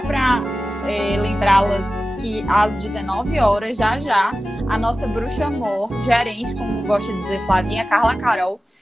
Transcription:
<<
  \new Staff \with { instrumentName = "Bandoneon" } { \time 4/4 \key fis \minor \tempo 4 = 113 << { gis''16 fis''8 eis''8. eis''16 fis''4~ fis''16 b''8 a''8 | gis''16 fis''8 eis''8 fis''8 gis''16 fis''16 d''16 cis''8 cis'''8 b''8 | a''16 gis''8 fis''8 gis''8 a''16 gis''16 fis''16 e''8 cis'''8 b''8 | a''16 gis''8 fis''16 cis'''8 b''8 ais''16 gis''8 fis''16 bis''8 ais''8 | } \\ { cis''8. <a' cis''>4 <a' cis''>2 r16 | r1 | r1 | r1 | } >> }
  \new Staff \with { instrumentName = "Violin" } { \time 4/4 \key fis \minor cis'16 d'8 cis'8. cis'16 cis'4~ cis'16 fis'8 fis'8 | cis'16 d'8 cis'8 d'8 eis'16 d'16 b16 a8 a'8 gis'8 | fis'16 eis'8 dis'8 eis'8 fis'16 e'16 dis'16 cis'8 gis'8 gis'8 | fis'16 eis'8 d'16 a'8 gis'8 fis'16 eis'8 dis'16 gis'8 fis'8 | }
  \new Staff \with { instrumentName = "String section" } { \time 4/4 \key fis \minor <a cis' fis'>8 <a cis' fis'>4. <a cis' fis'>2 | r1 | r1 | r1 | }
  \new Staff \with { instrumentName = "Upright piano" } { \clef bass \time 4/4 \key fis \minor <fis, cis fis a fis'>8 <cis, cis fis a fis'>4. <fis, cis fis a fis'>2 | <fis, cis fis a fis'>8 <cis, cis fis a fis'>4. <fis, d fis a fis'>8 r8 <fis, d fis a fis'>8 r8 | <b,, b, dis a b fis'>8 <fis,, fis, dis a b fis'>4. <e, e gis b gis'>8 r8 <b,, b, e gis b gis'>8 r8 | <fis, cis fis a fis'>8 <cis, cis fis a fis'>4. <gis,, gis, bis, fis gis dis'>8 r8 <dis,, dis, bis, fis gis dis'>8 r8 | }
  \new Staff \with { instrumentName = "Upright bass" } { \clef bass \time 4/4 \key fis \minor fis,,8 cis,4. fis,,2 | fis,,8 cis,4. fis,,8 r8 fis,,8 r8 | b,,8 fis,,4. e,8 r8 b,,8 r8 | fis,,8 cis,4. gis,,8 r8 dis,8 r8 | }
>>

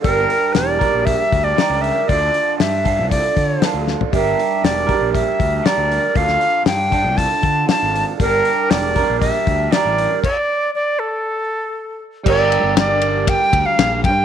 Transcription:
<<
  \new Staff \with { instrumentName = "Flute" } { \time 4/4 \key g \dorian \tempo 4 = 118 bes'4 d''4 e''8. d''8. e''8 | d''4 e''4 d''4. r8 | e''4 d''4 e''4 d''4 | f''4 g''4 a''4 a''8. r16 |
bes'4 d''4 e''4 d''4 | d''4 d''8 a'2 r8 | d''4 d''4 g''8. f''8. g''8 | }
  \new Staff \with { instrumentName = "Clean electric guitar" } { \time 4/4 \key g \dorian <g d' g' bes'>4. <g d' g' bes'>4. <g d' g' bes'>4 | <d d' f' a'>4. <d d' f' a'>4. <d d' f' a'>4 | <g d' g' bes'>4. <g d' g' bes'>4. <g d' g' bes'>4 | <d d' f' a'>4. <d d' f' a'>4. <d d' f' a'>4 |
<g d' g' bes'>4. <g d' g' bes'>4. <g d' g' bes'>4 | r1 | <g d' g' bes'>1 | }
  \new Staff \with { instrumentName = "Fingered electric bass" } { \clef bass \time 4/4 \key g \dorian g,,8 r8 e,,8. bes,,8 r16 d,8 r16 cis,8 r16 | d,8 r8 g,8. c,8 r16 d8 r16 d,8 r16 | g,,8 r8 e,,8. bes,,8 r16 d,8 r16 d,8 r16 | d,8 r8 g,8. c,8 r16 d8 r16 aes,,8 r16 |
g,,8 r8 e,,8. bes,,8 r16 d,8 r16 a,,8 r16 | r1 | g,,8. g,,4.~ g,,16 d,16 r16 bes,,8 g,8 | }
  \new DrumStaff \with { instrumentName = "Drums" } \drummode { \time 4/4 <hho bd>8 hho8 <hho sn>8 <hho bd>8 <hho bd>8 <hho bd>8 <hho sn>8 hho8 | <hho bd>8 hho8 <hho sn>8 <hho bd>8 <hho bd>8 <hho bd>8 <hho sn>8 sn16 tomfh16 | <hho bd>8 hho8 <hho sn>8 <hho bd>8 <hho bd>8 <hho bd>8 <hho sn>8 hho8 | <hho bd>16 sn16 hho8 <hho sn>8 <hho bd>8 <hho bd>8 <hho bd>8 <hho sn>8 hho8 |
<hho bd>8 hho8 <hho sn>8 <hho bd>8 <hho bd>8 <hho bd>8 <hho sn>8 hho8 | <cymc bd>4 r4 r4 r4 | <cymc bd>8 cymr8 <cymr sn>8 cymr8 <bd cymr>8 <bd cymr>8 <cymr sn>8 <bd cymr>8 | }
>>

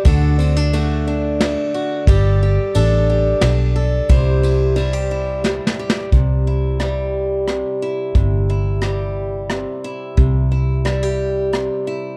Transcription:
<<
  \new Staff \with { instrumentName = "Steel-string acoustic guitar" } { \time 3/4 \key c \major \tempo 4 = 89 << { <d' fis' a'>8 c'16 d'16 fis'8 d'4 fis'8 | <g' a'>8 g'8 a'8 g'4 a'8 | <e' g' c''>8 e'8 e'16 g'16 e'4 g'8 | r8 e'8 g'4. e'8 |
r8 e'8 g'4. e'8 | r8 e'8 e'16 g'4~ g'16 e'8 | } \\ { d4 a4 a4 | g4 d'4 d'4 | c4 g4 g4 | c4 g4 c4 |
c4 g4 c4 | c4 g4 c4 | } >> }
  \new Staff \with { instrumentName = "Fingered electric bass" } { \clef bass \time 3/4 \key c \major d,2. | g,,4 a,,4 b,,4 | c,2. | c,2. |
g,,2. | c,2. | }
  \new DrumStaff \with { instrumentName = "Drums" } \drummode { \time 3/4 <bd cymr>8 cymr8 cymr4 <cymr sn>4 | <bd cymr>4 cymr4 <cymr sn>4 | <bd cymr>8 cymr8 cymr4 \tuplet 3/2 { sn8 sn8 sn8 } | <hh bd>4 <hh ss>4 <hh ss>4 |
<hh bd>4 <hh ss>4 <hh ss>4 | <hh bd>4 <hh ss>4 <hh ss>4 | }
>>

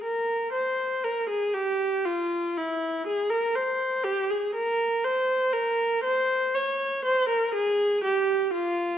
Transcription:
\new Staff \with { instrumentName = "Viola" } { \time 3/4 \key bes \dorian \tempo 4 = 60 bes'8 c''8 bes'16 aes'16 g'8 f'8 e'8 | aes'16 bes'16 c''8 g'16 aes'16 bes'8 c''8 bes'8 | c''8 des''8 c''16 bes'16 aes'8 g'8 f'8 | }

